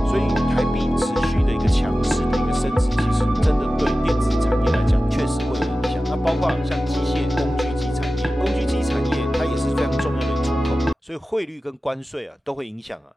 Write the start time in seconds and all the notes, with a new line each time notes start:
Already playing: A1 G#3 B3 C#4 E4 G#5 C#6
0.28 E1, shaker
0.36 cross-stick, shaker
0.58 low woodblock, shaker
0.80 shaker
1.02 low woodblock
1.16 E1, low woodblock, shaker
1.23 cross-stick
1.36 G#3 B3 C#4 G#4, kick
1.60 A3, shaker
1.66 E1 B3 D4 F#5 D6, kick, shaker
1.71 F#4
2.03 shaker
2.11 cross-stick, shaker
2.33 low woodblock, shaker
2.55 shaker
2.73 A3 B3, low woodblock
2.77 D4 F#4, kick
2.91 A1, shaker
2.98 cross-stick
3.20 low woodblock
3.35 D1 A3, shaker
3.41 B3 D4 E5, kick, shaker
3.46 F#4
3.79 shaker
3.87 cross-stick, shaker
4.08 A1, low woodblock, shaker
4.30 shaker
4.52 low woodblock
4.66 E2, low woodblock, shaker
4.74 A1, cross-stick
4.86 A3 B3 D4, kick
4.91 A4
5.11 C#4, shaker
5.17 B1 D4 F#4 G#4 B4 F#5, shaker
5.22 A4
5.40 open hi-hat
5.54 shaker
5.62 cross-stick, shaker
5.84 open hi-hat, low woodblock, shaker
6.05 shaker
6.24 C#4 D4, open hi-hat, low woodblock
6.29 F#4 A4
6.42 shaker
6.49 cross-stick
6.71 open hi-hat
6.86 C#4, shaker
6.92 D4 F#4, shaker
6.97 A4
7.15 open hi-hat
7.30 shaker
7.37 cross-stick, shaker
7.59 open hi-hat, low woodblock, shaker
7.81 shaker
8.03 open hi-hat
8.17 shaker
8.25 cross-stick
8.37 C#4 D4 F#4
8.41 C#5
8.46 open hi-hat
8.60 B3, shaker
8.67 C#2 C#4 E4 E5 C#6, shaker
8.72 G#4
8.90 open hi-hat
9.04 shaker
9.12 cross-stick, shaker
9.34 open hi-hat, low woodblock, shaker
9.56 shaker
9.74 B3 C#4
9.78 E4 G#4, open hi-hat, low woodblock
9.92 shaker
9.99 cross-stick
10.21 open hi-hat
10.36 B3, shaker
10.42 C#4 E4, shaker
10.47 G#4
10.65 open hi-hat
10.80 shaker
10.87 cross-stick, shaker